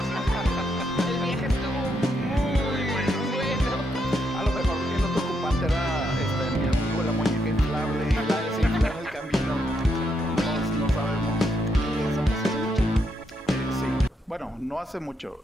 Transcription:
Already playing: overdriven electric guitar C3 G3 C4, tonewheel organ C4 E4 G4 C5, lead electric guitar C5
0.27 tonewheel organ C4 E4 G4 C5, lead electric guitar A4, kick, closed hi-hat
0.44 overdriven electric guitar F2 C3 F3, fingered electric bass F2, tonewheel organ C4 F4 A4 C5, lead electric guitar C5, kick, closed hi-hat
0.78 tonewheel organ C4 F4 A4 C5, closed hi-hat
0.96 fingered electric bass F3, tonewheel organ C4 F4 A4 C5, snare, closed hi-hat
1.30 fingered electric bass D2, tonewheel organ C4 F4 A4 C5, closed hi-hat
1.49 fingered electric bass C2, overdriven electric guitar C3 G3 C4, tonewheel organ C4 E4 G4 C5, kick, closed hi-hat
1.85 fingered electric bass A1, tonewheel organ C4 E4 G4 C5, closed hi-hat
2.00 fingered electric bass C3, tonewheel organ C4 E4 G4 C5 C6, snare, closed hi-hat
2.20 fingered electric bass A1
2.35 tonewheel organ C4 E4 G4 C5, kick, closed hi-hat
2.52 fingered electric bass G1, overdriven electric guitar G2 D3, tonewheel organ B3 D4 G4 B4, kick, closed hi-hat
2.57 overdriven electric guitar G3
2.89 tonewheel organ B3 D4 G4 B4, lead electric guitar B4, closed hi-hat
3.07 fingered electric bass G2, tonewheel organ B3 D4 G4 B4, snare, closed hi-hat
3.40 fingered electric bass A1, tonewheel organ B3 D4 G4 B4, lead electric guitar C5, closed hi-hat
3.59 fingered electric bass C2, overdriven electric guitar C3 G3 C4, tonewheel organ C4 E4 G4 C5, lead electric guitar D5, kick, closed hi-hat
3.93 tonewheel organ C4 E4 G4 C5, lead electric guitar C5, closed hi-hat
4.04 fingered electric bass C2
4.11 tonewheel organ C4 E4 G4 C5, snare, closed hi-hat
4.46 tonewheel organ C4 E4 G4 C5, lead electric guitar C5, kick, closed hi-hat
4.64 overdriven electric guitar F2 C3 F3, fingered electric bass F2, tonewheel organ C4 F4 A4 C5, kick, closed hi-hat
4.98 tonewheel organ C4 F4 A4 C5, kick, closed hi-hat
5.15 fingered electric bass F3, tonewheel organ C4 F4 A4 C5, snare, closed hi-hat
5.50 fingered electric bass C2, tonewheel organ C4 F4 A4 C5, lead electric guitar D5, kick, closed hi-hat
5.68 fingered electric bass C2, overdriven electric guitar C3 G3 C4, tonewheel organ C4 E4 G4 C5, lead electric guitar E5, kick, snare
5.86 snare
6.02 fingered electric bass F#1, tonewheel organ C4 E4 G4 C5
6.12 high tom
6.19 fingered electric bass G1, tonewheel organ C4 E4 G4 C5, mid tom
6.53 fingered electric bass A1, tonewheel organ C4 E4 G4 C5, floor tom
6.64 floor tom
6.71 fingered electric bass A1, overdriven electric guitar A2, tonewheel organ C#4 E4 A4 C#5, kick, crash
7.06 tonewheel organ C#4 E4 A4 C#5, open hi-hat
7.23 tonewheel organ C#4 E4 A4 C#5, snare, open hi-hat
7.57 fingered electric bass D2, overdriven electric guitar D3, tonewheel organ C#4 E4 A4 C#5, kick, open hi-hat
7.75 tonewheel organ C#4 E4 A4 C#5, open hi-hat
8.11 fingered electric bass A2, overdriven electric guitar A3, tonewheel organ C#4 E4 A4 C#5, kick, open hi-hat
8.28 tonewheel organ C#4 E4 A4 C#5, snare, open hi-hat
8.63 fingered electric bass A1, overdriven electric guitar A2, tonewheel organ C#4 E4 A4 C#5, kick, open hi-hat
8.81 tonewheel organ C#4 E4 A4 C#5, kick, open hi-hat
9.15 tonewheel organ C#4 E4 A4 C#5, open hi-hat
9.33 fingered electric bass C2, overdriven electric guitar C3, tonewheel organ C#4 E4 A4 C#5, snare, open hi-hat
9.67 tonewheel organ C#4 E4 A4 C#5, open hi-hat
9.84 fingered electric bass E2, overdriven electric guitar E3, tonewheel organ C#4 E4 A4 C#5, kick, open hi-hat
10.17 tonewheel organ C#4 E4 A4 C#5, open hi-hat
10.37 fingered electric bass A1, overdriven electric guitar A2, tonewheel organ C#4 E4 A4 C#5 E5, snare, open hi-hat
10.55 snare
10.71 tonewheel organ C#4 E4 A4 C#5 B5, snare, open hi-hat
10.88 fingered electric bass A1, overdriven electric guitar A2, tonewheel organ C#4 E4 A4 C#5, kick, open hi-hat
11.21 tonewheel organ C#4 E4 A4 C#5, open hi-hat
11.38 tonewheel organ C#4 E4 A4 C#5, snare, open hi-hat
11.72 fingered electric bass D2, overdriven electric guitar D3, tonewheel organ C#4 E4 A4 C#5, kick, open hi-hat
11.91 tonewheel organ C#4 E4 A4 C#5, open hi-hat
12.24 fingered electric bass A2, overdriven electric guitar A3, tonewheel organ C#4 E4 A4 C#5, kick, open hi-hat
12.41 tonewheel organ C#4 E4 A4 C#5, open hi-hat
12.45 snare
12.62 snare
12.77 fingered electric bass A1, overdriven electric guitar A2, tonewheel organ C#4 E4 A4 C#5, kick, open hi-hat
12.93 tonewheel organ C#4 E4 A4 C#5, kick, open hi-hat
13.30 tonewheel organ C#4 E4 A4 C#5, open hi-hat
13.47 fingered electric bass C2, overdriven electric guitar C3, tonewheel organ C#4 E4 A4 C#5, snare, open hi-hat
13.79 tonewheel organ C#4 E4 A4 C#5, open hi-hat
13.98 fingered electric bass C2, overdriven electric guitar C3, tonewheel organ C#4 E4 A4 C#5, kick, open hi-hat

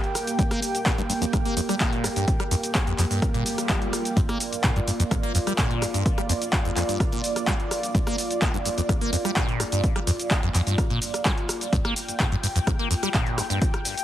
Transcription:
Already playing: analog synth pad A#3 G4 G5
0.04 closed hi-hat
0.15 cross-stick, open hi-hat, cabasa
0.27 closed hi-hat, cabasa
0.39 acid bass G2, kick, closed hi-hat, cabasa
0.51 acid bass A#3, cross-stick, closed hi-hat
0.62 open hi-hat, cabasa
0.75 closed hi-hat, cabasa
0.86 acid bass A#2, kick, cross-stick, clap, closed hi-hat, cabasa
0.98 acid bass G2, closed hi-hat
1.09 acid bass G2, open hi-hat, cabasa
1.22 acid bass F2, closed hi-hat, cabasa
1.33 acid bass G2, kick, cross-stick, closed hi-hat, cabasa
1.45 acid bass A#3, closed hi-hat
1.57 acid bass F2, open hi-hat, cabasa
1.69 acid bass G3, cross-stick, closed hi-hat, cabasa
1.80 acid bass A#2, kick, clap, closed hi-hat, cabasa
1.93 closed hi-hat
2.04 acid bass G2, cross-stick, open hi-hat, cabasa
2.16 acid bass G2, closed hi-hat, cabasa
2.28 kick, closed hi-hat, cabasa
2.40 acid bass G3, cross-stick, closed hi-hat
2.51 acid bass F2, open hi-hat, cabasa
2.63 closed hi-hat, cabasa
2.75 kick, cross-stick, clap, closed hi-hat, cabasa
2.87 acid bass F2, closed hi-hat
2.98 acid bass F2, clap, open hi-hat, cabasa
3.11 acid bass G2, open hi-hat, cabasa
3.22 analog synth pad F4, kick, cross-stick, closed hi-hat, swell, cabasa
3.34 acid bass A#2, closed hi-hat
3.46 open hi-hat, cabasa
3.58 cross-stick, closed hi-hat, cabasa
3.69 acid bass G3, kick, clap, closed hi-hat, cabasa
3.82 closed hi-hat
3.93 cross-stick, open hi-hat, cabasa
4.05 closed hi-hat, cabasa
4.17 acid bass G2, analog synth pad D5, kick, closed hi-hat, cabasa
4.29 acid bass A#3, cross-stick, closed hi-hat
4.40 open hi-hat, cabasa
4.53 closed hi-hat, cabasa
4.64 acid bass A#2, kick, cross-stick, clap, closed hi-hat, cabasa
4.76 acid bass G2, closed hi-hat
4.87 acid bass G2, open hi-hat, cabasa
5.00 acid bass F2, closed hi-hat, cabasa
5.11 acid bass G2, kick, cross-stick, closed hi-hat, cabasa
5.23 acid bass A#3, closed hi-hat
5.35 acid bass F2, open hi-hat, cabasa
5.47 acid bass G3, cross-stick, closed hi-hat, cabasa
5.58 acid bass A#2, kick, clap, closed hi-hat, cabasa
5.71 closed hi-hat
5.82 acid bass G2, cross-stick, open hi-hat, cabasa
5.94 acid bass G2, closed hi-hat, cabasa
6.06 kick, closed hi-hat, cabasa
6.18 acid bass G3, cross-stick, closed hi-hat
6.29 acid bass F2, open hi-hat, cabasa
6.42 closed hi-hat, cabasa
6.53 kick, cross-stick, clap, closed hi-hat, cabasa
6.65 acid bass F2, closed hi-hat
6.76 acid bass F2, clap, open hi-hat, cabasa
6.89 acid bass G2, closed hi-hat, cabasa
7.00 kick, cross-stick, closed hi-hat, cabasa
7.12 acid bass A#2, closed hi-hat
7.24 open hi-hat, cabasa
7.36 cross-stick, closed hi-hat, cabasa
7.47 acid bass G3, kick, clap, closed hi-hat, cabasa
7.60 closed hi-hat
7.71 cross-stick, open hi-hat, cabasa
7.83 closed hi-hat, cabasa
7.95 acid bass G2, kick, closed hi-hat, cabasa
8.07 acid bass A#3, cross-stick, closed hi-hat
8.18 open hi-hat, cabasa
8.31 closed hi-hat, cabasa
8.42 acid bass A#2, kick, cross-stick, clap, closed hi-hat, cabasa
8.54 acid bass G2, closed hi-hat
8.65 acid bass G2, open hi-hat, cabasa
8.78 acid bass F2, closed hi-hat, cabasa
8.89 acid bass G2, kick, cross-stick, closed hi-hat, cabasa
9.01 acid bass A#3, closed hi-hat
9.13 acid bass F2, open hi-hat, cabasa
9.25 acid bass G3, cross-stick, closed hi-hat, cabasa
9.36 acid bass A#2, kick, clap, closed hi-hat, cabasa
9.49 closed hi-hat
9.60 acid bass G2, cross-stick, open hi-hat, cabasa
9.72 acid bass G2, closed hi-hat, cabasa
9.84 kick, closed hi-hat, cabasa
9.96 acid bass G3, cross-stick, closed hi-hat
10.07 acid bass F2, open hi-hat, cabasa
10.19 closed hi-hat, cabasa
10.31 kick, cross-stick, clap, closed hi-hat, cabasa
10.43 acid bass F2, closed hi-hat
10.54 acid bass F2, clap, open hi-hat, cabasa
10.67 acid bass G2, closed hi-hat, cabasa
10.78 kick, cross-stick, closed hi-hat, cabasa
10.90 acid bass A#2, closed hi-hat
11.02 open hi-hat, cabasa
11.14 cross-stick, closed hi-hat, cabasa
11.25 acid bass G3, kick, clap, closed hi-hat, cabasa
11.38 closed hi-hat
11.49 cross-stick, open hi-hat, cabasa
11.61 closed hi-hat, cabasa
11.73 acid bass G2, analog synth pad G5, kick, closed hi-hat, cabasa
11.85 acid bass A#3, cross-stick, closed hi-hat
11.96 open hi-hat, cabasa
12.08 closed hi-hat, cabasa
12.20 acid bass A#2, kick, cross-stick, clap, closed hi-hat, cabasa
12.32 acid bass G2, closed hi-hat
12.43 acid bass G2, open hi-hat, cabasa
12.56 acid bass F2, closed hi-hat, cabasa
12.67 acid bass G2, kick, cross-stick, closed hi-hat, cabasa
12.79 acid bass A#3, closed hi-hat
12.91 acid bass F2, open hi-hat, cabasa
13.03 acid bass G3, cross-stick, closed hi-hat, cabasa
13.14 acid bass A#2, kick, clap, closed hi-hat, cabasa
13.27 closed hi-hat
13.38 acid bass G2, cross-stick, open hi-hat, cabasa
13.50 acid bass G2, closed hi-hat, cabasa
13.62 kick, closed hi-hat, cabasa
13.74 cross-stick, closed hi-hat
13.85 open hi-hat, cabasa
13.97 closed hi-hat, cabasa

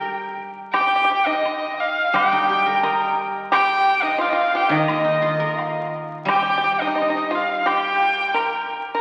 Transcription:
Already playing: guzheng G3 D#4 G4 A#4, pipa G4, erhu G5
0.72 pipa G4, dizi G5, erhu G5, high woodblock
0.81 pipa G4
0.87 pipa G4
0.96 pipa G4
1.04 pipa G4
1.11 pipa G4
1.26 pipa D#4, dizi D#5, erhu D#5
1.45 high woodblock
1.74 dizi G5
1.80 erhu F5, dizi F5
2.13 guzheng G3, pipa G4, dizi G5, erhu G5, high woodblock
2.19 dizi F5
2.26 dizi G5
2.32 guzheng D#4
2.49 guzheng G4
2.66 guzheng A#4
2.83 pipa A#4, guzheng D#5, dizi A#5, high woodblock
3.52 pipa G4, dizi G5, erhu G5, high woodblock
4.02 pipa D#4, dizi D#5, erhu D#5
4.18 pipa F4, dizi F5, erhu F5, high woodblock
4.29 erhu D#5, dizi F5
4.33 pipa F4, erhu F5
4.52 pipa G4, dizi G5
4.57 erhu G5
4.69 guzheng D#3, pipa D#4, dizi D#5
4.75 erhu D#5
4.88 guzheng A#3, high woodblock
5.05 guzheng D#4
5.22 guzheng F4
5.40 guzheng A#4
5.56 dizi F5, high woodblock, low woodblock
6.25 guzheng G3, pipa G4, dizi G5, high woodblock
6.30 erhu G5
6.36 pipa G4
6.42 pipa G4
6.50 pipa G4
6.58 pipa G4
6.64 pipa G4
6.78 pipa D#4, dizi D#5, erhu D#5
6.87 pipa D#4
6.95 pipa D#4, high woodblock
7.02 pipa D#4
7.10 pipa D#4
7.17 pipa D#4
7.31 pipa F4, dizi F5, erhu F5
7.65 pipa G4, dizi G5, erhu G5, high woodblock
8.34 pipa A#4, high woodblock
8.95 pipa A#4, erhu A#5

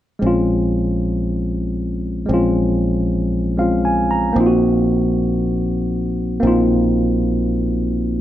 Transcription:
0.19 fingered electric bass A#1, tine electric piano G#3 C4
0.24 tine electric piano C#4 F4
2.26 fingered electric bass A#1, tine electric piano G#3 C4
2.31 tine electric piano C#4 F4
3.57 tine electric piano G#3 C4 C#4 F4 F5
3.85 tine electric piano G#5
4.11 tine electric piano A#5
4.33 fingered electric bass A#1, tine electric piano A#3 C4
4.38 tine electric piano D#4 F4
4.47 tine electric piano F#4
6.40 fingered electric bass A#1, tine electric piano A#3 C4
6.45 tine electric piano D#4 F4

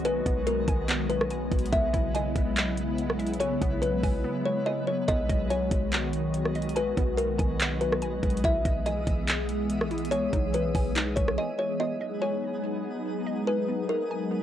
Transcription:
Already playing: 808-style bass B1, analog synth pad D#3 F#3 G#3 B3 F#4, synth texture G#3 B3 D#4, synth pluck D#5
0.05 kalimba B4, synth pluck G#5, closed hi-hat
0.26 808-style bass B1, synth pluck B3, kick, closed hi-hat
0.47 kalimba A#4, closed hi-hat
0.68 808-style bass B1, synth pluck G#5, kick, closed hi-hat
0.88 synth pluck B3, clap, closed hi-hat
1.10 kalimba B4, closed hi-hat
1.21 cross-stick
1.30 808-style bass A#1, synth pluck G#5, closed hi-hat
1.41 808-style bass B1
1.52 808-style bass B1, kick, closed hi-hat
1.59 closed hi-hat
1.66 closed hi-hat
1.72 808-style bass B1, analog synth pad C#3 E4, synth pluck B3, synth texture E4, kalimba E5, kick, closed hi-hat
1.93 808-style bass B1, synth pluck E4, kick, closed hi-hat
2.14 kalimba D#5, synth pluck G#5, closed hi-hat
2.36 808-style bass B1, kick, closed hi-hat
2.57 clap, closed hi-hat
2.77 closed hi-hat
2.98 closed hi-hat
3.10 cross-stick
3.19 synth pluck E5, closed hi-hat
3.27 closed hi-hat
3.34 closed hi-hat
3.40 kalimba C#5, synth pluck G#5, closed hi-hat
3.61 808-style bass B1, synth pluck B3, kick, closed hi-hat
3.82 kalimba B4, closed hi-hat
4.03 808-style bass B1, synth pluck G#5, kick, open hi-hat
4.24 synth pluck B3
4.46 kalimba C#5
4.66 kalimba D#5, synth pluck G#5
4.87 kalimba C#5
5.08 808-style bass B1, analog synth pad D#3 F#4, synth pluck B3, synth texture D#4, kalimba D#5, kick, closed hi-hat
5.29 808-style bass B1, synth pluck D#5, kick, closed hi-hat
5.50 kalimba C#5, synth pluck G#5, closed hi-hat
5.71 808-style bass B1, kick, closed hi-hat
5.92 clap, closed hi-hat
6.13 closed hi-hat
6.34 closed hi-hat
6.45 cross-stick
6.55 synth pluck D#5, closed hi-hat
6.62 closed hi-hat
6.69 closed hi-hat
6.76 kalimba B4, synth pluck G#5, closed hi-hat
6.97 808-style bass B1, synth pluck B3, kick, closed hi-hat
7.17 kalimba A#4, closed hi-hat
7.39 808-style bass B1, synth pluck G#5, kick, closed hi-hat
7.60 synth pluck B3, clap, closed hi-hat
7.81 kalimba B4, closed hi-hat
7.92 cross-stick
8.02 808-style bass A#1, synth pluck G#5, closed hi-hat
8.13 808-style bass B1
8.23 808-style bass B1, kick, closed hi-hat
8.30 closed hi-hat
8.37 closed hi-hat
8.44 808-style bass B1, analog synth pad E3 G#3 B3 G#4, synth texture G#3 E4 D#6, synth pluck E4, kalimba E5, kick, closed hi-hat
8.65 808-style bass B1, synth pluck D#5, kick, closed hi-hat
8.86 kalimba D#5, synth pluck G#5, closed hi-hat
9.07 808-style bass B1, kick, closed hi-hat
9.28 clap, closed hi-hat
9.49 closed hi-hat
9.70 closed hi-hat
9.81 cross-stick
9.91 synth pluck E4, closed hi-hat
9.98 closed hi-hat
10.05 closed hi-hat
10.11 kalimba C#5, synth pluck G#5, closed hi-hat
10.33 808-style bass B1, synth pluck D#4, kick, closed hi-hat
10.54 kalimba B4, closed hi-hat
10.75 808-style bass B1, synth pluck G#5, kick, open hi-hat
10.96 synth pluck D#4, clap, closed hi-hat
11.16 808-style bass B1, kalimba C#5, kick, closed hi-hat
11.28 cross-stick
11.38 kalimba D#5, synth pluck G#5
11.59 kalimba C#5
11.80 analog synth pad F#3 G#3 B3 D#4 G#4, synth pluck B3, synth texture B3 G#4 D#5, kalimba D#5
12.01 synth pluck D#5
12.22 kalimba C#5, synth pluck G#5
13.26 synth pluck D#5
13.47 kalimba B4, synth pluck G#5
13.68 synth pluck B3
13.89 kalimba A#4
14.11 synth pluck G#5
14.31 synth pluck B3

